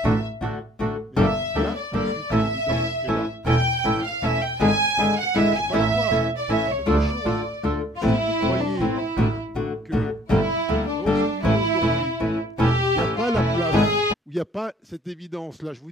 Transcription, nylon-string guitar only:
0.04 0.13 D3 medium
0.04 0.13 A3 medium
0.04 0.13 D4 medium
0.04 0.13 F#4 medium
0.41 0.58 D3 medium
0.41 0.58 A3 medium
0.41 0.59 D4 medium
0.41 0.59 F#4 medium
0.79 0.96 D3 medium
0.79 0.96 A3 medium
0.79 0.96 D4 medium
0.79 0.97 F#4 medium
1.16 1.26 D3 medium
1.16 1.26 G3 medium
1.16 1.26 A#3 medium
1.16 1.26 D4 medium
1.16 1.26 A4 medium
1.55 1.72 D3 medium
1.55 1.72 G3 medium
1.55 1.72 A#3 medium
1.55 1.72 D4 medium
1.55 1.72 A4 medium
1.93 2.10 D3 medium
1.93 2.10 G3 medium
1.93 2.10 A#3 medium
1.93 2.10 D4 medium
1.93 2.10 A4 medium
2.32 2.40 E3 medium
2.32 2.40 A3 medium
2.32 2.40 C#4 medium
2.32 2.40 E4 medium
2.69 2.85 E3 medium
2.69 2.86 A3 medium
2.69 2.86 C#4 medium
2.69 2.86 E4 medium
3.07 3.24 E3 medium
3.07 3.25 A3 medium
3.07 3.25 C#4 medium
3.07 3.25 E4 medium
3.46 3.55 E3 medium
3.46 3.55 A3 medium
3.46 3.55 C#4 medium
3.46 3.55 E4 medium
3.84 4.01 E3 medium
3.84 4.01 A3 medium
3.84 4.01 C#4 medium
3.84 4.02 E4 medium
4.22 4.39 E3 medium
4.22 4.39 A3 medium
4.22 4.40 C#4 medium
4.22 4.40 E4 medium
4.60 4.69 D3 medium
4.60 4.69 G#3 medium
4.60 4.69 B3 medium
4.60 4.69 E4 loud
4.60 4.70 G#4 medium
4.97 5.14 D3 medium
4.97 5.15 G#3 medium
4.97 5.15 B3 medium
4.97 5.15 E4 medium
4.97 5.15 G#4 medium
5.34 5.52 D3 medium
5.34 5.52 G#3 medium
5.34 5.52 B3 medium
5.34 5.52 E4 medium
5.34 5.52 G#4 medium
5.73 5.82 E3 medium
5.73 5.82 A3 medium
5.73 5.82 C#4 medium
5.73 5.82 E4 loud
6.11 6.28 E3 medium
6.11 6.28 A3 medium
6.11 6.28 C#4 medium
6.11 6.28 E4 medium
6.49 6.66 E3 medium
6.49 6.66 A3 medium
6.49 6.66 C#4 medium
6.49 6.66 E4 medium
6.86 6.95 D3 medium
6.86 6.95 A3 medium
6.86 6.96 D4 medium
6.86 6.96 F4 medium
7.25 7.42 D3 medium
7.25 7.42 A3 medium
7.25 7.42 D4 medium
7.25 7.42 F4 medium
7.63 7.81 D3 medium
7.63 7.81 A3 medium
7.63 7.81 D4 medium
7.63 7.81 F4 medium
8.02 8.11 E3 medium
8.02 8.12 A3 medium
8.02 8.12 C4 medium
8.02 8.12 E4 medium
8.42 8.59 E3 medium
8.42 8.59 A3 medium
8.42 8.59 C4 medium
8.42 8.59 E4 medium
8.80 8.97 E3 medium
8.80 8.97 A3 medium
8.80 8.97 C4 medium
8.80 8.97 E4 medium
9.18 9.27 D3 medium
9.18 9.27 A3 medium
9.18 9.27 D4 medium
9.18 9.27 F#4 medium
9.55 9.72 D3 medium
9.55 9.72 A3 medium
9.55 9.72 D4 medium
9.55 9.72 F#4 medium
9.92 10.09 D3 medium
9.92 10.09 A3 medium
9.92 10.09 D4 medium
9.92 10.10 F#4 medium
10.29 10.39 D3 medium
10.29 10.39 G3 medium
10.29 10.39 A#3 medium
10.29 10.39 D4 medium
10.29 10.39 A4 medium
10.68 10.85 D3 medium
10.68 10.85 G3 medium
10.68 10.85 A#3 medium
10.68 10.85 D4 medium
10.68 10.86 A4 medium
11.06 11.23 D3 medium
11.06 11.23 G3 medium
11.06 11.23 A#3 medium
11.06 11.23 D4 medium
11.06 11.23 A4 medium
11.44 11.53 E3 medium
11.44 11.53 A3 medium
11.44 11.53 C#4 medium
11.44 11.53 E4 medium
11.81 11.98 E3 medium
11.81 11.99 A3 medium
11.81 11.99 C#4 medium
11.81 11.99 E4 medium
12.20 12.37 E3 medium
12.20 12.37 A3 medium
12.20 12.37 C#4 medium
12.20 12.37 E4 medium
12.58 12.68 E3 medium
12.58 12.68 A3 medium
12.58 12.68 C#4 medium
12.58 12.68 E4 medium
12.97 13.14 E3 medium
12.97 13.14 A3 medium
12.97 13.15 C#4 medium
12.97 13.15 E4 medium
13.36 13.52 E3 medium
13.36 13.53 A3 medium
13.36 13.53 C#4 medium
13.36 13.53 E4 medium
13.73 13.82 D3 medium
13.73 13.82 G#3 medium
13.73 13.82 B3 medium
13.73 13.82 E4 medium
13.73 13.83 G#4 medium
14.11 14.14 D3 medium

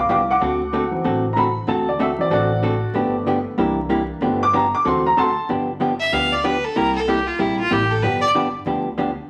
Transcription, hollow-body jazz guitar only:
0.09 0.20 D3 medium
0.09 0.20 F3 medium
0.09 0.20 B3 medium
0.09 0.20 D4 medium
0.09 0.21 G4 medium
0.41 0.61 D3 medium
0.41 0.61 A3 medium
0.41 0.61 C4 medium
0.41 0.62 F#4 medium
0.41 0.62 A4 medium
0.73 0.84 D3 medium
0.73 0.84 A3 medium
0.73 0.84 C4 medium
0.73 0.84 F#4 medium
0.73 0.84 A4 medium
1.05 1.25 D3 medium
1.05 1.25 A3 medium
1.05 1.25 C4 medium
1.05 1.25 F#4 medium
1.05 1.25 A4 medium
1.36 1.47 D3 medium
1.36 1.47 A3 medium
1.36 1.47 C4 medium
1.36 1.47 F#4 medium
1.36 1.48 A4 medium
1.68 1.88 D3 medium
1.68 1.88 A3 medium
1.68 1.88 C4 medium
1.68 1.89 F#4 medium
1.68 1.88 A4 medium
1.99 2.10 D3 medium
1.99 2.10 A3 medium
1.99 2.11 C4 medium
1.99 2.11 F#4 medium
1.99 2.11 A4 medium
2.31 2.51 D3 medium
2.31 2.51 A3 medium
2.31 2.51 C4 medium
2.31 2.52 F#4 medium
2.31 2.52 A4 medium
2.63 2.74 D3 medium
2.63 2.74 A3 medium
2.63 2.74 C4 medium
2.63 2.74 F#4 medium
2.63 2.74 A4 medium
2.95 3.15 D3 medium
2.95 3.15 F3 medium
2.95 3.15 B3 medium
2.95 3.15 D4 medium
2.95 3.15 G4 medium
3.26 3.37 D3 medium
3.26 3.38 F3 medium
3.26 3.38 B3 medium
3.26 3.38 D4 medium
3.26 3.38 G4 medium
3.58 3.78 C3 medium
3.58 3.78 G3 medium
3.58 3.79 A#3 medium
3.58 3.79 E4 medium
3.58 3.79 G4 medium
3.89 4.01 C3 medium
3.89 4.01 G3 medium
3.89 4.01 A#3 medium
3.89 4.01 E4 medium
3.89 4.01 G4 medium
4.22 4.42 D3 medium
4.22 4.42 F3 medium
4.22 4.42 B3 medium
4.22 4.42 D4 medium
4.22 4.42 G4 medium
4.53 4.64 D3 medium
4.53 4.64 F3 medium
4.53 4.65 B3 medium
4.53 4.65 D4 medium
4.53 4.65 G4 medium
4.85 5.06 D3 medium
4.85 5.06 A3 medium
4.85 5.06 C4 medium
4.85 5.06 F#4 medium
4.85 5.06 A4 medium
5.17 5.28 D3 medium
5.17 5.28 A3 medium
5.17 5.28 C4 medium
5.17 5.28 F#4 medium
5.17 5.28 A4 medium
5.49 5.69 D3 medium
5.49 5.69 F3 medium
5.49 5.70 B3 medium
5.49 5.70 D4 medium
5.49 5.70 G4 medium
5.80 5.91 D3 medium
5.80 5.92 F3 medium
5.80 5.92 B3 medium
5.80 5.92 D4 medium
5.80 5.92 G4 medium
6.12 6.33 D3 medium
6.12 6.33 F3 medium
6.12 6.33 B3 medium
6.12 6.33 D4 medium
6.12 6.33 G4 medium
6.44 6.55 D3 medium
6.44 6.55 F3 medium
6.44 6.55 B3 medium
6.44 6.55 D4 medium
6.44 6.55 G4 medium
6.76 6.96 C3 medium
6.76 6.96 G3 medium
6.76 6.97 A#3 medium
6.76 6.97 E4 medium
6.76 6.97 G4 medium
7.07 7.19 C3 medium
7.07 7.19 G3 medium
7.07 7.19 A#3 medium
7.07 7.19 E4 medium
7.07 7.19 G4 medium
7.39 7.60 C3 medium
7.39 7.60 G3 medium
7.39 7.60 A#3 medium
7.39 7.60 E4 medium
7.39 7.60 G4 medium
7.70 7.82 C3 medium
7.70 7.82 G3 medium
7.70 7.82 A#3 medium
7.70 7.82 E4 medium
7.70 7.82 G4 medium
8.03 8.24 D3 medium
8.03 8.24 F3 medium
8.03 8.24 B3 medium
8.03 8.24 D4 medium
8.03 8.24 G4 medium
8.35 8.46 D3 medium
8.35 8.46 F3 medium
8.35 8.46 B3 medium
8.35 8.46 D4 medium
8.35 8.46 G4 medium
8.66 8.87 D3 medium
8.66 8.87 F3 medium
8.66 8.87 B3 medium
8.66 8.88 D4 medium
8.66 8.88 G4 medium
8.98 9.09 D3 medium
8.98 9.09 F3 medium
8.98 9.10 B3 medium
8.98 9.10 D4 medium
8.98 9.10 G4 medium

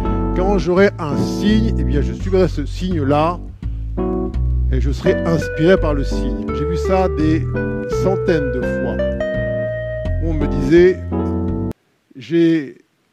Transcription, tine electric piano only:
0.04 0.57 F#3 medium
0.04 0.12 A3 medium
0.04 0.57 E4 medium
0.04 0.57 A4 medium
0.11 0.60 B3 medium
1.11 2.13 F#3 medium
1.11 1.19 A#3 medium
1.11 2.13 E4 medium
1.11 2.14 A4 medium
1.18 2.16 B3 medium
3.97 4.24 F#3 medium
3.97 4.25 B3 medium
3.97 4.25 E4 medium
3.97 4.25 F#4 medium
5.04 5.31 F#3 medium
5.04 5.31 B3 medium
5.04 5.32 E4 medium
5.04 5.32 B4 medium
6.11 6.56 A3 medium
6.11 6.56 D4 medium
6.11 6.56 G4 medium
6.11 6.56 B4 medium
7.54 7.81 A3 medium
7.54 7.81 D4 medium
7.54 7.82 G4 medium
7.54 7.82 B4 medium
8.61 9.63 G3 medium
8.61 9.63 C4 medium
8.61 9.63 F4 medium
8.61 9.64 A#4 medium
10.40 10.67 G3 medium
10.40 10.67 C4 medium
10.40 10.68 F4 medium
10.40 10.68 A4 medium
11.12 11.71 F#3 medium
11.12 11.71 B3 medium
11.12 11.71 E4 medium
11.12 11.20 G#4 medium
11.19 11.71 A4 medium

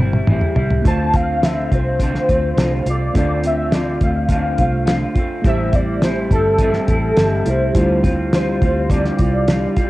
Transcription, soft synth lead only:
0.87 1.17 A5 loud
1.15 1.46 F5 loud
1.44 1.75 E5 loud
1.74 2.88 C5 loud
2.89 3.15 D5 medium
3.18 3.43 D5 medium
3.46 3.75 E5 medium
3.73 4.05 D5 loud
4.03 4.30 F5 medium
4.31 5.13 F5 medium
5.46 5.76 E5 loud
5.75 6.05 D5 loud
6.04 6.32 C5 loud
6.32 7.50 A4 medium
7.48 8.05 C5 medium
8.34 8.92 C5 loud
8.90 9.77 D5 loud

